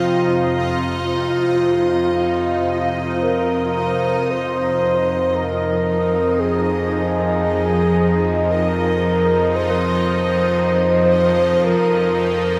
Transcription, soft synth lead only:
0.00 3.19 F4 loud
3.23 4.32 A#4 medium
4.31 5.36 C5 loud
5.35 6.41 A#4 loud
6.39 8.52 G#4 loud
8.50 9.57 A#4 loud
9.55 11.66 C5 loud
11.65 12.60 A#4 medium

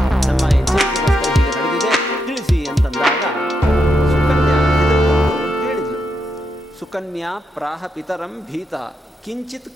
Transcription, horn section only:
0.51 2.05 A#3 loud
0.51 2.05 C4 loud
0.51 2.05 F4 medium
0.51 2.05 G4 medium
0.51 2.05 A#4 loud
2.09 2.15 A#3 medium
2.09 2.15 C4 medium
2.09 2.15 F4 medium
2.09 2.15 G4 medium
2.09 2.15 A#4 medium
2.65 2.71 A#3 medium
2.65 2.71 C4 medium
2.65 2.71 F4 medium
2.65 2.71 G4 medium
2.65 2.71 A#4 medium
2.94 3.18 A#3 medium
2.94 3.18 C4 medium
2.94 3.18 F4 medium
2.94 3.18 G4 medium
2.94 3.18 A#4 loud
3.22 3.28 A#3 medium
3.22 3.28 C4 medium
3.22 3.28 F4 medium
3.22 3.28 G4 medium
3.22 3.28 A#4 medium
3.34 3.61 A3 medium
3.34 3.61 C4 medium
3.34 3.61 D4 medium
3.34 3.61 F4 medium
3.34 3.61 A4 medium
3.62 6.64 A3 medium
3.62 6.64 C4 medium
3.62 6.64 D4 medium
3.62 6.64 F4 medium
3.62 6.64 A4 loud

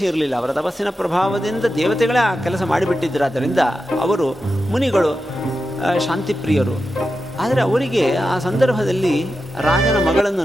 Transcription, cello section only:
1.30 1.72 C3 soft
2.36 2.77 G2 soft
3.39 3.80 C3 soft
4.42 4.83 G2 soft
5.45 5.86 C3 medium
6.48 6.88 G2 medium
7.51 7.92 C3 medium
8.55 8.97 C3 soft
9.61 10.05 C3 soft

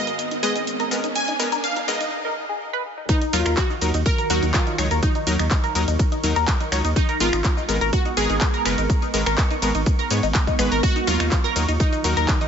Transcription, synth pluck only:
0.00 0.40 D#5 loud
0.43 1.18 D#5 loud
1.16 1.65 G#5 loud
1.64 1.89 F5 loud
1.88 2.13 D#5 loud
3.09 3.34 D#4 loud
3.33 3.56 F4 loud
3.57 4.07 F#4 loud
4.06 4.31 A#4 loud
4.30 4.55 F#4 loud
4.54 4.99 F4 loud
5.03 6.44 D#4 medium
6.96 7.07 D#4 medium
7.20 7.89 F4 loud
7.93 8.18 F#4 loud
8.17 8.67 G#4 loud
8.65 9.58 A#4 loud
10.83 11.06 F#4 loud
11.07 11.82 F4 loud
11.80 12.47 D#4 medium

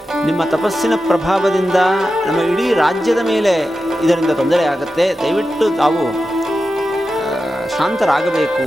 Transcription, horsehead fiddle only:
0.10 0.43 D4 medium
0.41 0.51 E4 medium
0.50 0.58 G4 medium
0.57 0.65 E4 medium
0.63 0.74 G4 medium
0.72 1.05 E4 loud
1.38 1.67 G4 medium
1.69 2.04 G4 medium
2.03 2.36 A4 medium
2.35 3.02 G4 medium
3.00 3.30 E4 medium
3.32 4.85 E4 medium
5.21 5.53 D4 medium
5.52 6.49 E4 medium
6.47 7.10 G4 medium
7.09 7.34 A4 medium
7.33 7.42 D5 medium
7.41 8.64 C5 medium

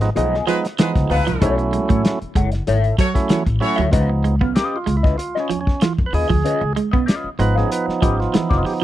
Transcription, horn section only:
0.47 0.58 G#3 medium
0.47 0.58 F4 medium
0.47 0.58 B4 loud
0.79 0.90 G#3 medium
0.79 0.90 F4 medium
0.79 0.90 B4 medium
1.11 1.51 F#3 loud
1.11 1.51 E4 loud
1.11 1.51 B4 loud
2.99 3.10 A3 medium
2.99 3.10 F#4 medium
2.99 3.10 C#5 loud
3.30 3.41 A3 medium
3.30 3.41 F#4 medium
3.30 3.41 C#5 medium
3.62 3.82 A3 medium
3.62 3.82 F#4 loud
3.62 3.82 C#5 loud

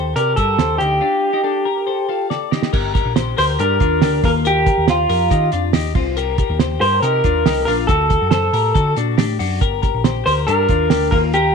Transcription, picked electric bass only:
0.00 0.13 D#2 medium
0.16 0.34 C3 medium
0.38 0.56 G2 medium
0.59 0.77 D#2 medium
0.81 0.99 D2 medium
2.73 3.01 G1 loud
3.05 3.33 A#1 medium
3.38 3.56 D2 medium
3.60 3.78 G2 loud
3.81 3.99 D#2 medium
4.02 4.20 D2 loud
4.24 4.69 D#2 loud
4.78 5.05 D#2 medium
5.10 5.28 F2 loud
5.31 5.49 D#3 loud
5.53 5.71 F2 loud
5.74 5.92 D#2 loud
5.95 6.41 C2 loud
6.50 6.77 D#2 loud
6.81 6.99 G2 loud
7.03 7.21 C3 loud
7.25 7.43 D#2 medium
7.45 7.64 C2 loud
7.67 7.86 A#1 loud
7.89 8.16 D2 loud
8.22 8.49 F#2 medium
8.53 8.72 A2 medium
8.76 8.94 D3 loud
8.97 9.15 A#2 medium
9.19 9.37 A2 loud
9.40 9.58 F#2 medium
9.62 9.89 G1 loud
9.94 10.22 A#1 medium
10.26 10.44 D2 loud
10.48 10.66 G2 loud
10.69 10.88 D#2 medium
10.91 11.09 D2 loud
11.12 11.54 D#2 loud

